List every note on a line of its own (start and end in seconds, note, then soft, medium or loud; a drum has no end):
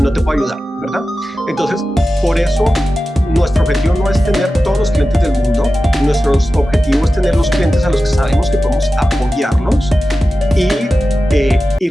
0.00 0.17 G1 loud
0.00 0.40 A#3 medium
0.00 0.40 F4 medium
0.00 0.40 G4 loud
0.00 0.34 F6 medium
0.18 0.37 F1 loud
0.18 kick medium
0.18 closed hi-hat medium
0.35 1.01 G#3 loud
0.35 1.02 C4 medium
0.35 0.84 D#6 loud
0.40 1.04 G4 loud
0.88 1.06 D6 medium
1.08 1.17 D#6 medium
1.17 1.35 D6 medium
1.34 1.68 G#3 medium
1.34 1.69 C4 medium
1.34 1.55 C6 medium
1.40 1.71 A#4 medium
1.57 1.95 G#5 medium
1.74 1.92 G#3 medium
1.74 1.93 C4 medium
1.79 1.94 D4 medium
1.97 2.64 G1 loud
1.97 3.54 D3 medium
1.97 3.54 A#3 medium
1.97 6.70 F4 medium
1.97 5.12 G4 loud
1.97 2.53 D5 loud
1.97 2.43 F5 loud
1.97 kick loud
1.97 closed hi-hat medium
1.97 crash loud
2.07 closed hi-hat medium
2.17 closed hi-hat medium
2.27 closed hi-hat medium
2.37 closed hi-hat medium
2.46 2.65 D#5 medium
2.46 closed hi-hat medium
2.56 2.75 G5 medium
2.56 closed hi-hat medium
2.66 2.95 G1 loud
2.66 2.75 F5 medium
2.66 kick loud
2.66 closed hi-hat medium
2.76 2.94 G5 medium
2.76 finger snap medium
2.76 snare loud
2.76 closed hi-hat medium
2.86 closed hi-hat medium
2.96 3.52 F5 medium
2.96 closed hi-hat medium
3.06 closed hi-hat medium
3.16 3.35 A#1 loud
3.16 kick loud
3.16 closed hi-hat medium
3.36 3.55 G1 loud
3.36 kick medium
3.36 closed hi-hat medium
3.56 3.84 G1 loud
3.56 5.13 C3 medium
3.56 5.13 G#3 medium
3.56 4.03 D#5 loud
3.56 kick loud
3.56 closed hi-hat medium
3.66 closed hi-hat medium
3.75 4.32 F5 medium
3.75 finger snap medium
3.75 snare medium
3.75 closed hi-hat medium
3.86 4.14 G1 loud
3.86 kick loud
3.86 closed hi-hat medium
3.96 closed hi-hat medium
4.05 4.24 D5 medium
4.05 closed hi-hat medium
4.15 4.34 G1 loud
4.15 kick loud
4.15 open hi-hat medium
4.25 4.34 D#5 medium
4.25 closed hi-hat medium
4.34 4.53 D5 medium
4.34 5.11 D#5 loud
4.34 finger snap medium
4.34 snare loud
4.34 closed hi-hat loud
4.45 closed hi-hat medium
4.55 4.93 G1 loud
4.55 4.93 C5 medium
4.55 kick loud
4.55 closed hi-hat medium
4.65 closed hi-hat medium
4.75 closed hi-hat medium
4.95 5.14 G1 loud
4.95 5.13 D5 medium
4.95 kick medium
4.95 closed hi-hat medium
5.15 5.81 G1 loud
5.15 6.72 D3 medium
5.15 6.72 A#3 medium
5.15 5.71 D5 loud
5.15 5.61 F5 medium
5.15 9.88 G5 loud
5.15 kick loud
5.15 closed hi-hat medium
5.25 closed hi-hat medium
5.35 closed hi-hat medium
5.45 closed hi-hat medium
5.54 closed hi-hat medium
5.64 5.83 D#5 medium
5.64 closed hi-hat medium
5.74 5.93 G5 medium
5.74 closed hi-hat medium
5.84 6.16 G1 loud
5.84 5.93 F5 medium
5.84 kick loud
5.84 closed hi-hat medium
5.93 6.12 G5 medium
5.93 finger snap medium
5.93 snare loud
5.93 closed hi-hat medium
6.04 closed hi-hat medium
6.14 6.25 G#1 loud
6.14 6.70 F5 medium
6.14 closed hi-hat medium
6.24 6.33 G1 loud
6.24 closed hi-hat medium
6.34 6.53 G1 loud
6.34 kick loud
6.34 closed hi-hat medium
6.54 6.73 F1 loud
6.54 kick medium
6.54 closed hi-hat medium
6.73 7.02 G1 loud
6.73 8.31 C3 medium
6.73 8.31 G#3 medium
6.73 8.31 D#4 medium
6.73 7.20 D#5 loud
6.73 kick loud
6.73 closed hi-hat medium
6.84 closed hi-hat medium
6.93 7.50 F5 medium
6.93 finger snap medium
6.93 snare medium
6.93 closed hi-hat medium
7.03 7.25 G1 loud
7.03 kick loud
7.03 closed hi-hat medium
7.13 closed hi-hat soft
7.23 7.33 F1 loud
7.23 7.41 D5 medium
7.23 closed hi-hat medium
7.33 7.64 G1 loud
7.33 kick loud
7.33 open hi-hat medium
7.43 7.52 D#5 medium
7.43 closed hi-hat medium
7.52 7.71 D5 medium
7.52 8.09 D#5 medium
7.52 finger snap medium
7.52 snare loud
7.52 closed hi-hat loud
7.63 7.72 G2 loud
7.63 closed hi-hat medium
7.73 8.11 G1 loud
7.73 7.91 C5 medium
7.73 kick loud
7.73 closed hi-hat medium
7.83 closed hi-hat medium
7.93 8.30 G#4 medium
7.93 closed hi-hat medium
7.99 closed hi-hat medium
8.06 closed hi-hat soft
8.13 8.32 G1 loud
8.13 8.32 C5 medium
8.13 kick medium
8.13 closed hi-hat medium
8.18 closed hi-hat medium
8.23 closed hi-hat medium
8.28 closed hi-hat soft
8.32 8.99 G1 loud
8.32 9.90 D3 medium
8.32 9.90 A#3 medium
8.32 11.79 F4 medium
8.32 8.89 D5 loud
8.32 8.79 F5 medium
8.32 kick loud
8.32 closed hi-hat medium
8.43 closed hi-hat medium
8.53 closed hi-hat medium
8.62 closed hi-hat medium
8.72 closed hi-hat medium
8.82 9.00 D#5 medium
8.82 closed hi-hat medium
8.92 9.11 G5 medium
8.92 closed hi-hat medium
9.02 9.31 G1 loud
9.02 9.11 F5 medium
9.02 kick medium
9.02 closed hi-hat medium
9.11 9.30 G5 medium
9.11 finger snap medium
9.11 snare loud
9.11 closed hi-hat medium
9.22 closed hi-hat medium
9.32 9.88 F5 medium
9.32 closed hi-hat medium
9.42 closed hi-hat medium
9.52 9.71 A#1 loud
9.52 kick loud
9.52 closed hi-hat medium
9.72 9.91 G1 loud
9.72 kick medium
9.72 closed hi-hat medium
9.91 10.20 G1 loud
9.91 11.49 C3 medium
9.91 11.49 G#3 medium
9.91 10.38 D#5 loud
9.91 11.79 G5 medium
9.91 kick loud
9.91 closed hi-hat medium
10.01 closed hi-hat medium
10.11 10.67 F5 medium
10.11 finger snap medium
10.11 snare medium
10.11 closed hi-hat medium
10.21 10.50 G1 loud
10.21 kick loud
10.21 closed hi-hat medium
10.31 closed hi-hat medium
10.41 10.59 D5 medium
10.41 closed hi-hat medium
10.51 10.70 G1 loud
10.51 kick loud
10.51 open hi-hat medium
10.61 10.70 D#5 medium
10.61 closed hi-hat medium
10.70 10.89 D5 medium
10.70 11.46 D#5 loud
10.70 finger snap medium
10.70 snare loud
10.70 closed hi-hat loud
10.81 closed hi-hat medium
10.91 11.29 G1 loud
10.91 11.28 C5 medium
10.91 kick medium
10.91 closed hi-hat medium
11.01 closed hi-hat medium
11.11 closed hi-hat medium
11.31 11.50 G1 loud
11.31 11.49 D5 medium
11.31 kick medium
11.31 closed hi-hat medium
11.50 11.79 G1 loud
11.50 11.79 D3 medium
11.50 11.79 A#3 medium
11.50 11.79 D5 loud
11.50 11.79 F5 medium
11.50 kick loud
11.50 closed hi-hat medium
11.60 closed hi-hat medium
11.70 closed hi-hat medium